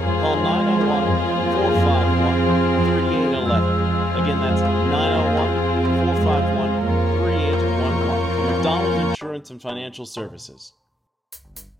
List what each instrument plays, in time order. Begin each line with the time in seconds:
0.05 cello section F2 G#3, double bass section F2, viola section F4, ambient pad G#4 C5 F5, violin section G#4 C5 C6 F6, vibraphone C6
0.40 cello section F2
0.74 cello section F3
1.07 cello section F2
1.41 cello section F2 A#3
1.76 cello section F2
2.09 cello section F2 C4
2.44 cello section F3
2.78 cello section F2
3.12 cello section F2
3.45 double bass section F2, cello section F2 G#3, viola section F4, violin section G#4 C5, ambient pad G#4 C5 F5, vibraphone E6
3.81 cello section F2
4.16 cello section F3
4.49 cello section F2, vibraphone F5
4.82 cello section F2 A#3
5.18 cello section F2
5.51 cello section F2 C4
5.86 cello section F3
6.19 cello section F2 G#3
6.54 cello section F2
6.87 cello section F2 A#3, double bass section F2, viola section F4, violin section A#4 C#5 C#6, ambient pad A#4 F5 C#6
7.21 cello section F2
7.54 cello section F3, violin section G6
7.89 cello section F2
8.23 cello section F2 C4
8.58 cello section F2, vibraphone G#5
8.92 cello section F2 A#3